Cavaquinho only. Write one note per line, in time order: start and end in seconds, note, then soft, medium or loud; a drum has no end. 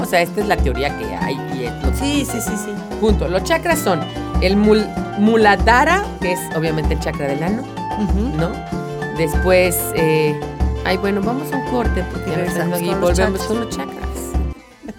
0.00 0.10 A4 medium
0.00 0.10 C5 medium
0.00 0.11 F5 medium
0.12 0.41 A4 medium
0.12 0.40 C5 medium
0.12 0.39 F5 medium
0.40 0.73 A4 medium
0.40 0.72 C5 medium
0.40 0.71 F5 medium
0.75 0.87 A4 medium
0.75 0.88 C5 medium
0.75 0.89 F5 medium
0.88 1.03 E4 soft
0.88 1.03 A4 medium
0.88 1.02 C5 medium
0.88 1.01 F5 medium
1.02 1.19 A4 medium
1.02 1.19 C5 medium
1.02 1.18 F5 medium
1.20 1.35 D#4 soft
1.20 1.36 A#4 soft
1.20 1.36 C#5 soft
1.20 1.36 F#5 medium
1.38 1.51 A#4 medium
1.38 1.51 C#5 medium
1.38 1.51 F#5 medium
1.52 muted cavaquinho stroke soft
1.65 1.82 A#4 medium
1.65 1.82 C#5 medium
1.65 1.81 F#5 medium
1.84 1.98 D#4 soft
1.84 1.98 A#4 soft
1.84 1.99 C#5 medium
1.84 1.99 F#5 medium
2.00 2.13 A#4 medium
2.00 2.14 C#5 medium
2.00 2.14 F#5 medium
2.14 muted cavaquinho stroke soft
2.29 2.45 A#4 medium
2.29 2.45 C#5 medium
2.29 2.44 F#5 medium
2.47 2.61 F#4 soft
2.47 2.61 G#4 medium
2.47 2.62 C5 medium
2.47 2.61 D#5 medium
2.63 2.91 G#4 medium
2.63 2.91 C5 medium
2.63 2.90 D#5 medium
2.91 3.23 G#4 medium
2.91 3.23 C5 medium
2.91 3.22 D#5 medium
3.25 3.39 G#4 medium
3.25 3.40 C5 medium
3.25 3.39 D#5 medium
3.40 3.54 F#4 medium
3.40 3.55 G#4 medium
3.40 3.54 C5 medium
3.40 3.53 D#5 medium
3.54 3.70 G#4 medium
3.54 3.70 C5 medium
3.54 3.69 D#5 medium
3.72 3.86 D4 soft
3.72 3.87 A#4 medium
3.72 3.87 D5 soft
3.72 3.87 G5 soft
3.88 4.01 A#4 medium
3.88 4.02 D5 medium
3.88 4.02 G5 medium
4.02 muted cavaquinho stroke soft
4.16 4.33 A#4 medium
4.16 4.32 D5 medium
4.16 4.32 G5 medium
4.34 4.49 D4 soft
4.34 4.49 A#4 soft
4.34 4.49 D5 soft
4.34 4.49 G5 medium
4.50 4.64 A#4 medium
4.50 4.64 D5 medium
4.50 4.64 G5 medium
4.64 muted cavaquinho stroke soft
4.79 4.95 A#4 medium
4.79 4.95 D5 medium
4.79 4.94 G5 medium
4.96 5.11 D4 medium
4.96 5.11 A#4 medium
4.96 5.12 D5 medium
4.96 5.11 G5 medium
5.12 5.41 A#4 medium
5.12 5.40 D5 medium
5.12 5.39 G5 medium
5.40 5.73 A#4 medium
5.40 5.73 D5 medium
5.40 5.72 G5 medium
5.75 5.89 A#4 medium
5.75 5.89 D5 medium
5.75 5.90 G5 medium
5.89 6.04 D4 medium
5.89 6.04 A#4 medium
5.89 6.03 D5 medium
5.89 6.02 G5 medium
6.03 6.20 A#4 medium
6.03 6.20 D5 medium
6.03 6.19 G5 medium
6.21 6.36 D4 soft
6.21 6.36 A#4 medium
6.21 6.36 E5 medium
6.21 6.36 G5 medium
6.37 6.50 A#4 medium
6.37 6.50 E5 medium
6.37 6.50 G5 medium
6.50 muted cavaquinho stroke soft
6.64 6.82 A#4 medium
6.64 6.82 E5 medium
6.64 6.81 G5 medium
6.83 6.98 D4 soft
6.83 6.98 A#4 soft
6.83 6.99 E5 soft
6.83 6.98 G5 medium
6.99 7.12 A#4 medium
6.99 7.13 E5 medium
6.99 7.13 G5 medium
7.13 muted cavaquinho stroke soft
7.27 7.45 A#4 medium
7.27 7.44 E5 medium
7.27 7.44 G5 medium
7.45 7.60 G4 soft
7.45 7.61 A4 medium
7.45 7.61 C#5 medium
7.45 7.61 G5 medium
7.62 7.91 A4 medium
7.62 7.90 C#5 medium
7.62 7.88 G5 medium
7.90 8.23 A4 medium
7.90 8.22 C#5 medium
7.90 8.22 G5 medium
8.25 8.38 A4 medium
8.25 8.39 C#5 medium
8.25 8.39 G5 medium
8.38 8.54 G4 soft
8.38 8.54 A4 medium
8.38 8.53 C#5 medium
8.38 8.52 G5 medium
8.53 8.70 A4 medium
8.53 8.70 C#5 medium
8.53 8.69 G5 medium
8.71 8.86 F4 soft
8.71 8.86 A4 soft
8.71 8.86 C5 soft
8.71 8.86 D5 medium
8.88 9.00 A4 medium
8.88 9.01 C5 medium
8.88 9.01 D5 medium
9.01 muted cavaquinho stroke soft
9.15 9.32 A4 medium
9.15 9.32 C5 medium
9.15 9.31 D5 medium
9.34 9.48 F4 soft
9.34 9.49 A4 medium
9.34 9.49 C5 medium
9.34 9.48 D5 medium
9.50 9.64 A4 medium
9.50 9.64 C5 medium
9.50 9.64 D5 medium
9.65 muted cavaquinho stroke soft
9.78 9.95 A4 medium
9.78 9.95 C5 medium
9.78 9.94 D5 medium
9.97 10.11 F4 medium
9.97 10.11 A4 medium
9.97 10.12 C5 medium
9.97 10.12 D5 medium
10.13 10.41 A4 medium
10.13 10.40 C5 medium
10.13 10.39 D5 medium
10.40 10.73 A4 medium
10.40 10.72 C5 medium
10.40 10.72 D5 medium
10.75 10.88 A4 medium
10.75 10.89 C5 medium
10.75 10.89 D5 medium
10.88 11.04 F4 medium
10.88 11.04 A4 medium
10.88 11.03 C5 medium
10.88 11.01 D5 medium
11.03 11.20 A4 medium
11.03 11.19 C5 medium
11.03 11.19 D5 medium
11.21 11.36 F4 soft
11.21 11.36 A4 medium
11.21 11.36 C5 soft
11.21 11.35 D5 medium
11.36 11.49 A4 medium
11.36 11.49 C5 medium
11.36 11.50 D5 medium
11.50 muted cavaquinho stroke soft
11.64 11.82 A4 medium
11.64 11.81 C5 medium
11.64 11.81 D5 medium
11.82 11.97 F4 soft
11.82 11.98 A4 soft
11.82 11.98 C5 medium
11.82 11.98 D5 medium
11.99 12.12 A4 medium
11.99 12.12 C5 medium
11.99 12.13 D5 medium
12.13 muted cavaquinho stroke soft
12.27 12.44 A4 medium
12.27 12.44 C5 medium
12.27 12.43 D5 medium
12.45 12.60 F4 medium
12.45 12.60 A4 medium
12.45 12.61 C5 medium
12.45 12.60 D5 medium
12.61 12.90 A4 medium
12.61 12.90 C5 medium
12.61 12.88 D5 medium
12.90 13.22 A4 medium
12.90 13.22 C5 medium
12.90 13.21 D5 medium
13.24 13.37 A4 medium
13.24 13.38 C5 medium
13.24 13.39 D5 medium
13.37 13.53 F4 medium
13.37 13.53 A4 medium
13.37 13.52 C5 medium
13.37 13.51 D5 medium
13.52 13.69 A4 medium
13.52 13.69 C5 medium
13.52 13.68 D5 medium